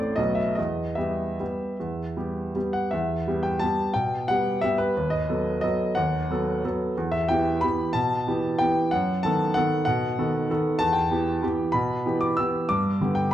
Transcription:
0.00 0.21 A1 medium
0.00 0.14 A3 soft
0.00 0.14 C4 soft
0.00 0.14 A4 soft
0.00 0.21 C5 medium
0.00 0.16 D5 medium
0.16 0.56 B1 medium
0.16 0.53 A3 soft
0.16 0.53 B3 soft
0.16 0.54 F#4 soft
0.16 0.36 D#5 medium
0.35 0.56 E5 medium
0.55 0.97 E2 soft
0.55 0.97 D#5 medium
0.95 1.36 G3 soft
0.95 1.36 B3 soft
0.95 1.36 G4 soft
0.95 2.54 E5 medium
1.40 1.76 G3 soft
1.40 1.76 B3 soft
1.40 1.76 G4 soft
1.80 2.16 E2 soft
2.17 2.51 G3 soft
2.17 2.51 B3 soft
2.17 2.52 G4 soft
2.55 2.90 G3 soft
2.55 2.90 B3 soft
2.55 2.90 G4 soft
2.73 2.92 F#5 medium
2.91 3.26 E2 medium
2.91 3.43 E5 medium
3.27 3.58 G3 soft
3.27 3.59 B3 soft
3.27 3.59 G4 soft
3.43 3.61 G5 medium
3.59 3.92 G3 soft
3.59 3.92 B3 soft
3.59 3.93 G4 soft
3.59 3.94 A5 medium
3.94 4.28 B2 soft
3.94 4.28 G5 medium
4.28 4.60 G3 soft
4.28 4.60 B3 soft
4.28 4.61 G4 soft
4.28 4.62 F#5 medium
4.61 4.92 G3 soft
4.61 4.93 B3 soft
4.61 4.93 G4 soft
4.61 4.79 E5 medium
4.78 5.11 B4 medium
4.97 5.28 D#2 medium
5.10 5.60 D#5 medium
5.29 5.60 F#3 soft
5.29 5.60 B3 soft
5.29 5.60 A4 soft
5.61 5.93 F#3 soft
5.61 5.93 B3 soft
5.61 5.94 A4 soft
5.61 5.96 D#5 medium
5.95 6.29 D#2 medium
5.95 6.63 F#5 medium
6.30 6.61 F#3 soft
6.30 6.61 B3 soft
6.30 6.61 A4 soft
6.64 6.94 F#3 soft
6.64 6.94 B3 soft
6.64 6.95 A4 medium
6.97 7.29 E2 medium
7.12 7.29 E5 medium
7.28 7.60 E3 soft
7.28 7.60 B3 soft
7.28 7.60 G4 soft
7.28 7.62 G5 medium
7.61 7.92 E3 soft
7.61 7.92 B3 soft
7.61 7.92 G4 soft
7.61 7.94 B5 medium
7.93 8.26 B2 medium
7.93 8.59 A5 medium
8.27 8.57 E3 soft
8.27 8.57 B3 soft
8.27 8.57 G4 medium
8.59 8.90 E3 soft
8.59 8.90 B3 soft
8.59 8.90 G4 soft
8.59 8.92 G5 medium
8.91 9.23 F#2 medium
8.91 9.23 F#5 medium
9.23 9.53 D#3 soft
9.23 9.53 B3 soft
9.23 9.53 A4 medium
9.23 9.55 A5 medium
9.54 9.84 D#3 soft
9.54 9.84 B3 soft
9.54 9.85 A4 medium
9.54 9.84 F#5 medium
9.85 10.17 B2 medium
9.85 10.79 F#5 medium
10.18 10.47 D#3 soft
10.18 10.47 B3 soft
10.18 10.47 A4 soft
10.50 10.78 D#3 medium
10.50 10.78 B3 soft
10.50 10.78 A4 medium
10.79 11.10 E2 medium
10.79 10.95 A5 loud
10.93 11.73 G5 medium
11.11 11.40 E3 soft
11.11 11.40 B3 soft
11.11 11.40 G4 medium
11.43 11.71 E3 soft
11.43 11.71 B3 soft
11.43 11.72 G4 medium
11.72 12.04 B2 medium
11.72 12.20 B5 medium
12.06 12.35 E3 soft
12.06 12.35 B3 soft
12.06 12.35 G4 soft
12.21 12.37 D6 medium
12.37 12.67 E3 soft
12.37 12.68 B3 soft
12.37 12.68 G4 soft
12.37 12.70 E6 medium
12.69 13.00 G2 medium
12.69 13.16 D6 medium
13.01 13.30 D3 soft
13.01 13.30 B3 soft
13.01 13.30 G4 soft
13.15 13.32 G5 medium

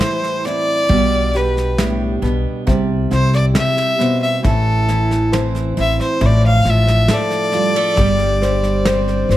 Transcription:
0.00 0.90 A2 medium
0.00 0.89 E3 soft
0.00 0.90 G3 medium
0.00 0.89 E4 medium
0.00 0.46 E4 medium
0.00 0.46 C5 medium
0.00 snare medium
0.23 snare soft
0.45 0.98 C4 medium
0.45 0.90 E4 medium
0.45 1.38 D5 loud
0.45 snare soft
0.89 2.19 B1 medium
0.89 1.78 B2 medium
0.89 1.32 G3 medium
0.89 1.78 D4 medium
0.89 kick medium
0.89 snare soft
1.34 1.78 G3 medium
1.34 2.62 G4 soft
1.34 1.80 B4 medium
1.34 snare soft
1.57 snare soft
1.78 2.22 A2 medium
1.78 2.66 G3 soft
1.78 2.21 B3 medium
1.78 2.77 D4 medium
1.78 snare medium
2.22 2.43 B1 medium
2.22 2.66 B2 medium
2.22 2.76 B3 medium
2.22 snare soft
2.67 3.09 C2 medium
2.67 3.52 C3 medium
2.67 3.55 G3 medium
2.67 kick medium
2.67 snare soft
3.11 3.53 C2 medium
3.11 4.44 E4 medium
3.11 4.39 G4 medium
3.11 3.33 C5 medium
3.11 snare soft
3.33 3.45 D5 medium
3.33 snare soft
3.54 3.98 C3 medium
3.54 4.44 G3 medium
3.54 snare medium
3.58 4.20 E5 loud
3.77 snare soft
3.98 4.42 B2 medium
3.98 4.53 C4 medium
3.98 snare soft
4.23 4.43 E5 medium
4.43 5.73 A1 medium
4.43 6.19 A2 medium
4.43 4.88 E3 medium
4.43 5.33 E4 medium
4.43 5.30 A4 medium
4.43 kick medium
4.43 snare soft
4.88 5.32 E3 medium
4.88 5.76 E4 medium
4.88 snare soft
5.11 snare soft
5.32 6.21 E3 medium
5.32 5.76 C4 medium
5.32 6.31 E4 medium
5.32 6.16 C5 medium
5.32 snare medium
5.55 snare soft
5.77 5.98 A1 medium
5.77 6.30 C4 medium
5.77 6.21 E4 medium
5.77 6.00 E5 medium
5.77 snare soft
6.00 6.27 C5 medium
6.00 snare soft
6.21 6.63 A1 loud
6.21 7.98 A2 medium
6.21 7.08 F3 medium
6.21 kick medium
6.21 snare soft
6.26 6.46 D5 medium
6.47 6.71 F5 loud
6.65 7.07 A1 medium
6.65 7.97 D4 medium
6.65 7.53 F4 medium
6.65 snare soft
6.70 7.15 E5 medium
6.87 snare soft
7.08 7.98 F3 medium
7.08 7.99 A4 medium
7.08 snare medium
7.14 9.33 D5 loud
7.30 snare soft
7.52 7.76 G3 medium
7.52 7.93 F4 soft
7.52 snare soft
7.75 8.07 A3 soft
7.75 snare soft
7.96 9.26 G1 loud
7.96 9.37 G3 medium
7.96 8.42 G3 medium
7.96 8.87 D4 medium
7.96 kick medium
7.96 snare soft
8.19 snare soft
8.42 8.86 G3 medium
8.42 8.85 C5 medium
8.42 snare soft
8.63 snare soft
8.85 9.37 G3 medium
8.85 9.30 C4 medium
8.85 9.37 D4 medium
8.85 9.29 C5 medium
8.85 snare medium
9.08 snare soft
9.29 9.37 G1 medium
9.29 9.37 C4 medium
9.29 9.37 C5 medium
9.29 snare soft

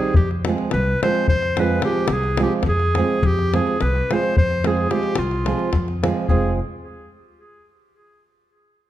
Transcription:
0.00 0.12 D#3 medium
0.00 0.12 G3 medium
0.00 0.12 C4 medium
0.00 0.13 D#4 medium
0.00 0.13 G4 medium
0.00 0.15 G#4 medium
0.14 0.50 F2 medium
0.14 0.30 G4 medium
0.14 davul low loud
0.31 davul high soft
0.45 0.69 F3 medium
0.45 0.69 G#3 medium
0.45 0.69 C4 medium
0.45 0.69 F4 medium
0.45 0.69 G#4 medium
0.45 davul high medium
0.58 davul high soft
0.71 0.92 C2 loud
0.71 1.01 B4 medium
0.71 davul high medium
1.03 1.25 F3 medium
1.03 1.26 G#3 medium
1.03 1.26 C4 medium
1.03 1.26 F4 medium
1.03 1.26 G#4 medium
1.03 1.28 C5 loud
1.03 davul high medium
1.15 davul high soft
1.28 1.78 F2 medium
1.28 1.62 C5 loud
1.28 davul low medium
1.42 davul high soft
1.57 1.80 F3 medium
1.57 1.80 G#3 medium
1.57 1.80 C4 medium
1.57 1.80 F4 medium
1.57 1.81 G#4 medium
1.57 1.84 B4 medium
1.57 davul high medium
1.82 2.05 F3 medium
1.82 2.05 G#3 medium
1.82 2.06 C4 soft
1.82 2.06 F4 medium
1.82 2.15 G4 loud
1.82 2.06 G#4 medium
1.82 davul high medium
2.08 2.43 C2 medium
2.08 davul high medium
2.13 2.42 G#4 loud
2.23 davul high soft
2.37 2.61 F3 medium
2.37 2.61 G#3 medium
2.37 2.62 C4 medium
2.37 2.62 F4 medium
2.37 2.62 G#4 medium
2.37 davul high medium
2.43 2.54 G4 medium
2.63 3.00 F2 medium
2.63 davul high medium
2.63 davul low medium
2.69 3.28 G#4 loud
2.80 davul high soft
2.95 3.18 F3 medium
2.95 3.19 G#3 medium
2.95 3.19 C4 medium
2.95 3.19 F4 medium
2.95 3.19 G#4 medium
2.95 davul high medium
3.23 3.57 F2 loud
3.23 3.57 G4 loud
3.23 davul low loud
3.39 davul high soft
3.53 3.75 F3 medium
3.53 3.75 G#3 medium
3.53 3.75 C4 medium
3.53 3.76 F4 medium
3.53 3.76 G#4 medium
3.53 3.83 G#4 medium
3.53 davul high medium
3.67 davul high soft
3.81 3.99 C2 loud
3.81 4.15 B4 medium
3.81 davul high medium
3.96 davul high soft
4.10 4.32 F3 medium
4.10 4.33 G#3 medium
4.10 4.33 C4 medium
4.10 4.33 F4 medium
4.10 4.33 G#4 medium
4.10 4.37 C5 medium
4.10 davul high medium
4.23 davul high soft
4.37 4.85 F2 medium
4.37 4.68 C5 loud
4.37 davul low medium
4.51 davul high soft
4.64 4.86 F3 medium
4.64 4.87 G#3 medium
4.64 4.87 C4 medium
4.64 4.87 F4 medium
4.64 4.93 G#4 medium
4.64 4.87 G#4 medium
4.64 davul high medium
4.77 davul high soft
4.91 5.12 F3 medium
4.91 5.12 G#3 medium
4.91 5.12 C4 soft
4.91 5.13 F4 medium
4.91 5.20 G4 loud
4.91 5.12 G#4 medium
4.91 davul high medium
5.03 davul high soft
5.15 5.51 C2 medium
5.15 6.04 F4 medium
5.15 davul high medium
5.31 davul high soft
5.46 5.68 F3 medium
5.46 5.69 G#3 medium
5.46 5.69 C4 medium
5.46 5.69 F4 medium
5.46 5.69 G#4 medium
5.46 davul high medium
5.59 davul high soft
5.73 6.08 F2 medium
5.73 davul high medium
5.73 davul low medium
5.88 davul high soft
6.03 6.25 F3 medium
6.03 6.25 G#3 medium
6.03 6.25 C4 medium
6.03 6.25 F4 medium
6.03 6.26 G#4 medium
6.03 davul high medium
6.28 6.58 F1 medium
6.28 6.59 G#3 medium
6.28 6.58 C4 medium
6.28 6.58 F4 medium
6.28 6.57 G#4 medium
6.28 6.59 G#4 medium
6.28 davul low medium

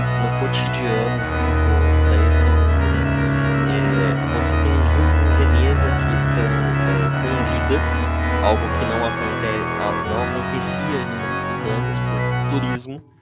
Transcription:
0.00 1.13 B1 medium
0.00 1.13 B2 medium
0.06 0.17 D#5 medium
0.18 0.29 F#5 medium
0.30 0.42 D#5 medium
0.35 0.50 F#3 medium
0.44 0.55 B4 medium
0.51 0.66 B3 medium
0.56 0.67 D#5 medium
0.68 0.78 E5 medium
0.81 0.99 B3 medium
0.81 0.92 D#5 medium
0.93 1.04 B4 medium
1.05 1.16 D#5 medium
1.17 2.62 D#1 medium
1.17 2.62 D#2 medium
1.17 1.29 F#5 loud
1.30 1.41 D#5 medium
1.35 1.49 B3 medium
1.43 1.53 E5 medium
1.55 1.66 D#5 medium
1.67 1.78 F#5 medium
1.80 1.99 D#3 medium
1.80 1.91 D#5 medium
1.91 2.03 B4 medium
2.00 2.15 B3 medium
2.00 2.15 D#5 medium
2.17 2.28 E5 medium
2.30 2.48 B3 medium
2.30 2.41 D#5 medium
2.43 2.53 B4 medium
2.54 2.65 D#5 medium
2.66 4.10 C#1 medium
2.66 4.10 C#2 medium
2.66 2.77 E5 medium
2.79 2.90 A#4 medium
2.84 2.98 A#3 medium
2.92 3.02 B4 medium
3.04 3.15 E5 medium
3.16 3.27 A#4 medium
3.29 3.39 E5 medium
3.33 3.47 C#3 medium
3.41 3.52 A#4 medium
3.49 3.63 A#3 medium
3.53 3.64 E5 medium
3.65 3.75 F#5 medium
3.78 3.89 E5 medium
3.82 3.97 A#3 medium
3.91 4.01 A#4 medium
4.02 4.12 E5 medium
4.15 5.58 D#1 medium
4.15 5.58 D#2 medium
4.15 4.26 F#5 loud
4.27 4.38 D#5 medium
4.32 4.46 B3 medium
4.38 4.49 E5 medium
4.51 4.62 D#5 medium
4.64 4.74 F#5 medium
4.76 4.94 D#3 medium
4.76 4.87 D#5 medium
4.88 4.99 B4 medium
4.96 5.11 B3 medium
5.00 5.11 D#5 medium
5.12 5.23 E5 medium
5.24 5.35 D#5 medium
5.29 5.43 B3 medium
5.38 5.48 B4 medium
5.50 5.60 D#5 medium
5.62 7.04 C#1 loud
5.62 7.04 C#2 loud
5.62 5.72 F#5 loud
5.75 5.85 E5 medium
5.79 5.93 C#4 medium
5.87 5.97 F#5 medium
5.98 6.09 E5 medium
6.12 6.22 F#5 medium
6.24 6.42 C#3 medium
6.24 6.34 E5 medium
6.36 6.46 A#4 medium
6.44 6.58 C#4 medium
6.49 6.59 E5 medium
6.61 6.71 F#5 medium
6.74 6.84 E5 loud
6.78 6.91 C#4 medium
6.85 6.96 A#4 medium
6.98 7.08 E5 medium
7.11 8.52 D#1 loud
7.11 8.52 D#2 loud
7.11 7.21 F#5 loud
7.22 7.32 D#5 medium
7.27 7.40 B3 medium
7.35 7.44 E5 medium
7.46 7.56 D#5 medium
7.58 7.68 F#5 loud
7.70 7.88 D#3 medium
7.70 7.80 D#5 medium
7.82 7.92 B4 medium
7.90 8.04 B3 medium
7.90 8.04 D#5 medium
8.05 8.16 E5 medium
8.17 8.36 B3 medium
8.17 8.28 D#5 medium
8.30 8.41 B4 medium
8.42 8.53 D#5 medium
8.54 10.00 E1 loud
8.54 10.00 E2 loud
8.54 8.65 G#5 loud
8.66 8.85 G#3 medium
8.66 8.77 C#5 medium
8.79 8.89 D#5 medium
8.90 9.02 C#5 medium
9.02 9.14 G#5 loud
9.15 9.34 B2 medium
9.15 9.26 C#5 medium
9.28 9.39 B4 medium
9.36 9.51 G#3 medium
9.40 9.52 C#5 medium
9.53 9.64 D#5 medium
9.65 9.77 C#5 medium
9.70 9.85 G#3 medium
9.80 9.91 B4 medium
9.91 10.02 C#5 medium
10.04 11.03 F#1 medium
10.04 11.03 F#2 medium
10.04 10.15 F#5 loud
10.16 10.28 D#5 medium
10.21 10.36 B3 medium
10.29 10.40 E5 medium
10.42 10.54 D#5 medium
10.53 10.66 F#5 medium
10.66 10.78 D#5 medium
10.70 10.86 F#3 medium
10.78 10.91 B4 medium
10.87 11.03 B3 medium
10.87 11.03 D#5 medium
11.05 11.55 F#1 medium
11.05 11.55 F#2 medium
11.05 11.17 F#5 medium
11.18 11.30 C#5 medium
11.22 11.37 C#4 medium
11.30 11.41 D#5 soft
11.43 11.54 C#5 medium
11.55 12.76 B1 medium
11.55 12.76 B2 medium
11.68 11.80 B3 medium
11.81 11.92 F#4 medium
11.93 12.04 B4 medium
12.05 12.17 D#5 medium
12.18 12.30 B4 medium
12.31 12.42 F#5 medium
12.43 12.54 D#5 medium
12.55 12.67 B4 medium
12.67 12.76 F#4 medium

